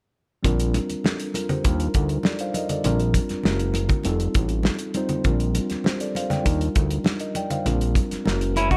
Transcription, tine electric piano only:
0.43 G3 C4 D4 F4 A#4
1.05 D4 A4
1.35 F4 A#4
1.50 G4 C5
1.64 G3 D4 D#4 F4 A#4
2.25 A4 D5
2.41 C5 F5
2.56 A#4 D#5
2.71 A4 D5
2.84 G3 C4 D4 F4 A#4
3.44 G#3 C#4 E4 F#4 A#4
4.04 G3 C4 D#4 F4 A4
4.95 G3 C4 D#4 F4 C5
5.25 G3 C4 D4 F4 A#4
5.85 G4 C5
6.01 A4 D5
6.17 C5 F5
6.30 D5 G5
6.44 G3 D4 D#4 F4 A#4
7.21 A#4 D#5
7.36 D5 G5
7.51 C5 F5
7.64 G3 C4 D4 F4 A#4
8.24 G#3 C#4 E4 F#4 A#4

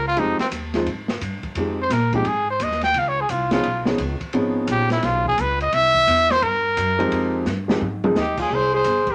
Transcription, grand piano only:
0.17 F3 G#3 C4 D#4 G4
0.75 F3 G#3 C4 D#4 F4
1.57 F3 G#3 C4 D#4 G4
2.14 F3 G#3 C4 D#4 G4
3.51 F3 B3 C#4 D#4 G#4
3.86 F3 B3 C#4 D#4 G#4
4.34 F3 B3 C#4 D#4 G#4
6.99 F3 G#3 C4 D#4 G4
7.68 F3 G#3 C4 D#4 G4
8.04 F3 G#3 C4 D#4 G#4

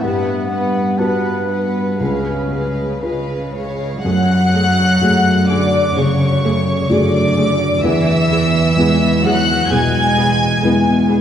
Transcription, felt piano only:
0.04 G2
1.00 F#4 B4
2.00 C#2
3.03 F4 B4
4.05 F#2
5.01 A3 F#4 G#4
5.96 C#3
6.90 A3 F#4 G#4
7.84 E2
8.77 G#3 B3 E4
9.72 B2
10.64 G#3 B3 E4

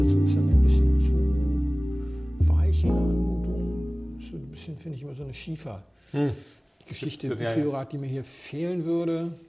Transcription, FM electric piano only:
Already playing: D#3 A#3 C4 D4 G4
2.84 F3 A#3 C4
2.88 D#4 G#4
5.21 A#5
5.46 G5
5.68 F5
5.93 F5

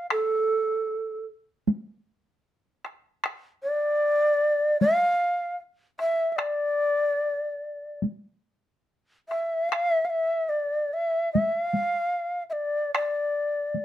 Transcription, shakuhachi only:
0.11 A4
3.63 D5
4.81 F5
6.00 E5
6.32 E5
6.37 D5
9.29 E5
9.70 F5
9.91 E5
10.05 F5
10.10 E5
10.49 D5
10.93 E5
11.33 E5
11.59 F5
12.50 D5 E5
12.95 D5

